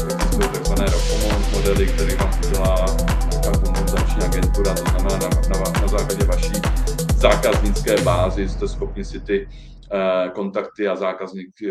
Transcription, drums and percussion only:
0.10 closed hi-hat medium
0.10 shaker soft
0.21 clap medium
0.21 open hi-hat loud
0.32 closed hi-hat medium
0.32 mid tom loud
0.32 shaker medium
0.43 clap loud
0.43 closed hi-hat loud
0.43 shaker medium
0.54 closed hi-hat medium
0.54 shaker soft
0.65 open hi-hat medium
0.77 closed hi-hat medium
0.77 mid tom medium
0.77 shaker medium
0.87 kick loud
0.87 closed hi-hat loud
0.87 crash loud
0.87 shaker medium
0.99 closed hi-hat medium
0.99 shaker soft
1.10 open hi-hat loud
1.21 closed hi-hat medium
1.21 shaker medium
1.32 kick loud
1.32 clap loud
1.32 closed hi-hat medium
1.32 shaker medium
1.43 closed hi-hat medium
1.43 shaker soft
1.54 open hi-hat medium
1.65 closed hi-hat medium
1.65 shaker medium
1.76 kick loud
1.76 closed hi-hat loud
1.76 shaker soft
1.88 closed hi-hat medium
1.88 shaker soft
1.98 open hi-hat loud
2.10 closed hi-hat medium
2.10 shaker medium
2.20 kick loud
2.20 clap loud
2.20 closed hi-hat loud
2.20 shaker medium
2.32 closed hi-hat medium
2.32 shaker soft
2.43 open hi-hat medium
2.54 closed hi-hat medium
2.54 shaker medium
2.65 kick loud
2.65 closed hi-hat loud
2.65 shaker medium
2.77 closed hi-hat medium
2.77 shaker soft
2.87 open hi-hat loud
2.99 closed hi-hat medium
2.99 shaker medium
3.09 kick loud
3.09 clap loud
3.09 closed hi-hat loud
3.09 shaker soft
3.21 closed hi-hat medium
3.21 shaker soft
3.32 open hi-hat loud
3.43 closed hi-hat medium
3.43 shaker medium
3.54 kick loud
3.54 closed hi-hat loud
3.54 shaker soft
3.65 closed hi-hat medium
3.65 shaker soft
3.76 clap medium
3.76 open hi-hat loud
3.88 closed hi-hat medium
3.88 shaker medium
3.98 kick loud
3.98 clap loud
3.98 closed hi-hat loud
3.98 shaker medium
4.10 closed hi-hat medium
4.10 shaker soft
4.21 open hi-hat medium
4.32 closed hi-hat medium
4.32 shaker medium
4.43 kick loud
4.43 closed hi-hat medium
4.43 shaker medium
4.54 closed hi-hat medium
4.54 shaker soft
4.65 open hi-hat loud
4.77 closed hi-hat medium
4.77 shaker medium
4.87 kick loud
4.87 clap loud
4.87 closed hi-hat medium
4.87 shaker medium
4.99 closed hi-hat medium
4.99 shaker soft
5.10 open hi-hat medium
5.21 closed hi-hat medium
5.21 shaker medium
5.32 kick loud
5.32 closed hi-hat loud
5.32 shaker medium
5.43 closed hi-hat medium
5.43 shaker soft
5.54 open hi-hat loud
5.65 closed hi-hat medium
5.65 shaker medium
5.76 kick loud
5.76 clap loud
5.76 closed hi-hat medium
5.76 shaker medium
5.88 closed hi-hat medium
5.88 shaker soft
5.98 open hi-hat loud
6.10 closed hi-hat medium
6.10 shaker medium
6.20 kick loud
6.20 closed hi-hat medium
6.20 shaker medium
6.32 closed hi-hat medium
6.32 shaker soft
6.43 open hi-hat loud
6.54 closed hi-hat medium
6.54 shaker medium
6.65 kick loud
6.65 clap loud
6.65 closed hi-hat medium
6.65 shaker soft
6.76 closed hi-hat medium
6.76 shaker soft
6.87 open hi-hat loud
6.99 closed hi-hat soft
6.99 shaker medium
7.09 kick loud
7.09 closed hi-hat medium
7.09 shaker medium
7.21 closed hi-hat soft
7.21 shaker soft
7.32 clap medium
7.32 open hi-hat loud
7.43 closed hi-hat medium
7.43 shaker medium
7.54 kick loud
7.54 clap loud
7.54 closed hi-hat medium
7.54 shaker medium
7.65 closed hi-hat medium
7.65 shaker soft
7.76 open hi-hat medium
7.88 closed hi-hat medium
7.88 shaker medium
7.98 snare loud
7.98 floor tom loud
7.98 open hi-hat medium

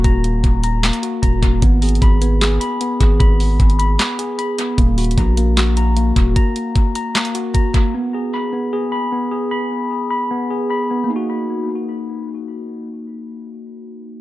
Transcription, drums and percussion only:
0.04 kick loud
0.04 closed hi-hat medium
0.24 closed hi-hat medium
0.44 kick loud
0.44 closed hi-hat medium
0.64 closed hi-hat medium
0.83 snare loud
0.83 clap loud
0.83 closed hi-hat medium
0.93 closed hi-hat medium
1.03 closed hi-hat medium
1.23 kick loud
1.23 closed hi-hat medium
1.43 kick loud
1.43 closed hi-hat medium
1.62 kick loud
1.62 closed hi-hat medium
1.82 closed hi-hat soft
1.82 open hi-hat medium
1.89 closed hi-hat medium
1.95 closed hi-hat medium
2.02 kick loud
2.02 closed hi-hat medium
2.22 closed hi-hat medium
2.41 snare loud
2.41 clap loud
2.41 closed hi-hat medium
2.61 closed hi-hat medium
2.81 closed hi-hat medium
3.01 kick loud
3.01 closed hi-hat medium
3.20 kick loud
3.20 closed hi-hat medium
3.40 open hi-hat medium
3.60 kick loud
3.60 closed hi-hat medium
3.70 closed hi-hat soft
3.80 closed hi-hat medium
3.99 snare loud
3.99 clap loud
3.99 closed hi-hat medium
4.19 closed hi-hat medium
4.39 closed hi-hat medium
4.58 closed hi-hat medium
4.78 kick loud
4.78 closed hi-hat medium
4.98 closed hi-hat soft
4.98 open hi-hat medium
5.04 closed hi-hat medium
5.11 closed hi-hat medium
5.18 kick loud
5.18 closed hi-hat medium
5.37 closed hi-hat medium
5.57 snare loud
5.57 clap loud
5.57 closed hi-hat medium
5.77 closed hi-hat medium
5.97 closed hi-hat medium
6.16 kick loud
6.16 closed hi-hat medium
6.36 kick loud
6.36 closed hi-hat medium
6.56 closed hi-hat medium
6.76 kick loud
6.76 closed hi-hat medium
6.95 closed hi-hat medium
7.15 snare loud
7.15 clap loud
7.15 closed hi-hat medium
7.25 closed hi-hat medium
7.35 closed hi-hat medium
7.55 kick loud
7.55 closed hi-hat medium
7.74 kick loud
7.74 closed hi-hat medium

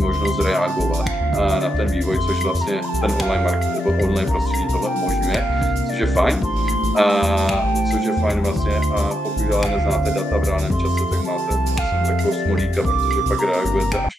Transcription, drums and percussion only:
0.00 shaker soft
0.13 open hi-hat medium
0.25 claves medium
0.25 shaker medium
0.40 open hi-hat medium
0.40 shaker medium
0.54 shaker soft
0.67 open hi-hat medium
0.80 shaker medium
0.93 open hi-hat medium
0.93 shaker medium
1.06 finger snap medium
1.06 kick loud
1.06 shaker soft
1.33 kick loud
1.33 shaker medium
1.48 open hi-hat medium
1.48 shaker medium
1.60 shaker soft
1.87 kick medium
1.87 shaker medium
2.01 open hi-hat medium
2.01 shaker medium
2.13 kick loud
2.13 shaker soft
2.27 open hi-hat medium
2.41 claves medium
2.41 shaker medium
2.55 open hi-hat medium
2.55 shaker medium
2.67 shaker soft
2.82 open hi-hat medium
2.94 shaker medium
3.08 open hi-hat medium
3.08 shaker medium
3.20 finger snap medium
3.20 kick loud
3.20 shaker medium
3.48 shaker medium
3.61 open hi-hat medium
3.61 claves medium
3.61 shaker medium
3.74 shaker soft
4.00 kick medium
4.00 claves medium
4.00 shaker medium
4.15 open hi-hat medium
4.15 shaker medium
4.28 kick loud
4.28 shaker medium
4.41 open hi-hat medium
4.54 claves medium
4.54 shaker medium
4.68 open hi-hat medium
4.68 shaker medium
4.82 shaker medium
4.96 open hi-hat medium
5.09 shaker medium
5.22 open hi-hat medium
5.22 shaker medium
5.34 finger snap medium
5.34 kick loud
5.34 shaker medium
5.62 kick loud
5.62 shaker medium
5.75 open hi-hat medium
5.75 shaker medium
5.89 shaker soft
6.15 kick medium
6.15 shaker medium
6.29 open hi-hat medium
6.29 shaker medium
6.42 kick loud
6.42 shaker soft
6.56 open hi-hat medium
6.68 claves medium
6.68 shaker medium
6.83 open hi-hat medium
6.83 shaker medium
6.96 shaker medium
7.09 open hi-hat medium
7.23 shaker medium
7.37 open hi-hat medium
7.37 shaker medium
7.49 finger snap medium
7.49 kick loud
7.49 shaker soft
7.76 shaker medium
7.90 open hi-hat medium
7.90 claves medium
7.90 shaker medium
8.04 shaker soft
8.17 open hi-hat soft
8.29 kick medium
8.29 claves medium
8.29 shaker medium
8.44 open hi-hat medium
8.44 shaker medium
8.56 kick loud
8.56 shaker soft
8.70 open hi-hat medium
8.82 claves medium
8.82 shaker medium
8.96 open hi-hat medium
8.96 shaker medium
9.11 shaker soft
9.24 open hi-hat medium
9.38 shaker medium
9.51 open hi-hat medium
9.51 shaker medium
9.63 finger snap medium
9.63 kick loud
9.63 shaker medium
9.90 kick loud
9.90 shaker medium
10.05 open hi-hat medium
10.05 shaker medium
10.17 shaker soft
10.43 kick medium
10.43 shaker medium
10.58 open hi-hat medium
10.58 shaker soft
10.70 kick loud
10.70 shaker soft
10.85 open hi-hat medium
10.97 claves medium
10.97 shaker medium
11.12 open hi-hat medium
11.12 shaker medium
11.25 shaker soft
11.38 open hi-hat medium
11.51 shaker medium
11.66 open hi-hat medium
11.66 shaker medium
11.77 finger snap medium
11.77 kick loud
11.77 shaker soft
12.05 shaker medium
12.18 open hi-hat medium
12.18 claves medium
12.18 shaker medium
12.31 shaker soft
12.58 kick medium
12.58 claves medium
12.58 shaker medium
12.73 open hi-hat medium
12.73 shaker medium
12.85 kick loud
12.85 shaker soft
12.98 open hi-hat medium
13.11 claves medium
13.11 shaker medium
13.26 open hi-hat medium
13.26 shaker medium
13.38 shaker soft
13.53 open hi-hat medium
13.66 shaker medium
13.79 open hi-hat medium
13.79 shaker medium
13.92 finger snap medium
13.92 kick loud
13.92 shaker soft

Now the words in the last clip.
možnost reagovat na ten vývoj, což vlastně ten online, market, nebo online prostředí tohle umožňuje, což je fajn. A, což je fajn vlastně a pokud ale neznáte data v reálném čase, tak máte vlastně takovou smolíka, protože pak reagujete až